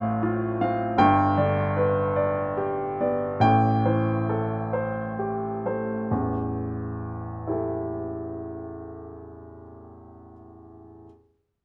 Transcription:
0.00 0.93 A1 medium
0.00 0.94 A2 medium
0.00 1.00 A3 medium
0.00 0.61 C4 medium
0.00 1.01 C5 medium
0.00 0.61 F5 medium
0.23 0.83 F4 medium
0.61 0.99 C4 medium
0.61 0.99 F5 medium
0.97 3.37 G1 medium
0.97 3.38 G2 medium
0.97 1.60 G5 loud
1.37 2.00 D3 medium
1.37 2.00 D5 medium
1.77 2.41 B4 medium
2.16 2.82 D5 medium
2.57 3.25 G4 medium
3.00 3.43 B3 medium
3.00 3.43 D5 medium
3.40 6.05 A1 medium
3.40 6.06 A2 medium
3.40 4.11 G5 medium
3.85 4.56 E3 soft
3.85 4.56 C5 medium
4.29 5.01 A4 medium
4.73 5.46 C5 medium
5.19 5.92 G4 medium
5.66 6.11 A3 soft
5.66 6.11 C5 medium
6.11 9.61 A1 soft
6.11 9.61 E2 medium
7.47 10.30 E4 soft
7.47 10.31 G4 soft
7.47 10.32 A4 soft

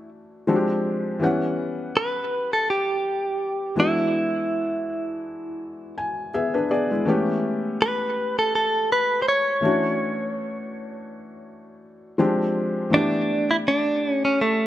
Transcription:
0.00 0.43 E3 medium
0.00 0.44 A3 medium
0.00 0.44 C#4 medium
0.00 0.45 D4 medium
0.00 0.45 F#4 medium
0.47 1.21 F3 medium
0.47 1.21 G#3 medium
0.47 1.22 C4 medium
0.47 1.22 D4 medium
0.47 0.56 F#4 medium
0.56 1.25 G4 medium
1.19 3.73 E3 medium
1.19 3.73 G3 medium
1.19 3.74 B3 medium
1.19 3.74 C#4 medium
1.23 3.75 F#5 medium
1.97 2.53 B4 loud
2.53 2.68 A4 medium
2.70 3.79 G4 loud
3.76 6.65 E3 medium
3.76 6.29 G#3 medium
3.76 6.30 B3 medium
3.76 6.30 D4 medium
3.80 5.94 E4 medium
3.80 6.31 F#4 medium
5.98 6.31 G#5 medium
6.34 6.53 B3 medium
6.34 6.53 G#4 medium
6.34 6.68 E5 medium
6.54 6.70 D4 medium
6.54 6.70 B4 medium
6.71 6.90 B3 medium
6.71 6.89 G#4 medium
6.71 7.05 D5 medium
6.91 7.26 G#3 medium
6.91 7.25 E4 medium
7.05 9.58 E3 medium
7.05 9.59 A3 medium
7.05 9.59 B3 medium
7.05 9.60 C#4 medium
7.09 9.60 G4 medium
7.82 8.38 B4 medium
8.39 8.54 A4 medium
8.55 8.92 A4 medium
8.92 9.22 B4 medium
9.22 9.28 C5 medium
9.28 12.16 C#5 medium
9.61 12.14 E3 medium
9.61 12.15 A3 medium
9.61 12.15 C#4 medium
9.61 12.16 D4 medium
9.65 12.16 F#4 medium
12.18 12.92 F3 medium
12.18 12.92 G#3 medium
12.18 12.92 C4 medium
12.18 12.92 D4 medium
12.18 12.93 G4 medium
12.90 14.66 E3 medium
12.90 14.66 A3 medium
12.90 14.66 B3 medium
12.90 14.66 D4 medium
12.94 13.51 D4 loud
12.94 14.66 G4 medium
13.51 13.56 E4 loud
13.68 14.09 D4 loud
14.09 14.24 C#4 loud
14.25 14.39 C#4 loud
14.41 14.66 A3 loud

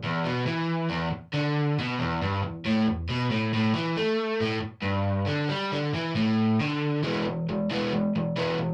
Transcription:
0.04 0.25 E2 loud
0.25 0.46 B2 loud
0.46 0.90 E3 loud
0.90 1.10 E2 loud
1.11 muted overdriven electric guitar stroke medium
1.34 1.77 D3 loud
1.79 2.00 B2 loud
1.99 2.21 E2 loud
2.22 2.42 G2 loud
2.43 2.61 E2 medium
2.65 2.87 A2 loud
2.87 3.05 E2 medium
3.10 3.30 B2 loud
3.31 3.52 A2 loud
3.53 3.74 A2 loud
3.74 3.96 E3 loud
3.97 4.40 A3 loud
4.40 4.60 A2 loud
4.61 muted overdriven electric guitar stroke medium
4.82 5.27 G2 medium
5.26 5.49 D3 loud
5.49 5.71 G3 loud
5.72 5.93 D3 loud
5.94 6.15 E3 loud
6.16 6.59 A2 loud
6.59 7.02 D3 loud
7.03 7.24 E3 loud
7.03 7.24 G#3 loud
7.03 7.25 B3 medium
7.26 7.46 E3 medium
7.26 7.46 G#3 medium
7.49 7.68 E3 medium
7.49 7.69 G#3 medium
7.70 7.91 E3 medium
7.70 7.91 G#3 medium
7.70 7.92 B3 medium
7.93 8.12 E3 medium
7.93 8.12 G#3 medium
8.15 8.35 E3 medium
8.15 8.35 G#3 medium
8.36 8.57 E3 medium
8.36 8.57 G#3 medium
8.36 8.57 B3 loud
8.58 8.74 E3 medium
8.58 8.74 G#3 medium

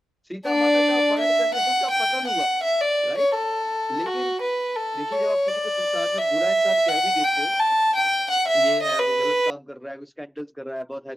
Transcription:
0.46 1.15 D4 medium
0.46 1.15 D5 medium
1.19 1.54 E5 medium
1.54 1.89 F#5 medium
1.90 2.26 G5 medium
2.27 2.63 F#5 medium
2.63 2.81 E5 medium
2.81 3.17 D5 medium
3.17 3.34 C#5 medium
3.35 4.05 A4 medium
4.06 4.41 F#4 medium
4.41 4.76 B4 medium
4.76 5.12 A4 medium
5.12 5.48 C#5 medium
5.48 6.18 D5 medium
6.18 6.89 E5 medium
6.88 7.24 F#5 medium
7.24 7.59 G5 medium
7.59 7.95 A5 medium
7.95 8.29 G5 medium
8.30 8.47 F#5 medium
8.47 8.82 E5 medium
8.82 8.99 D#5 medium
8.99 9.50 B4 medium

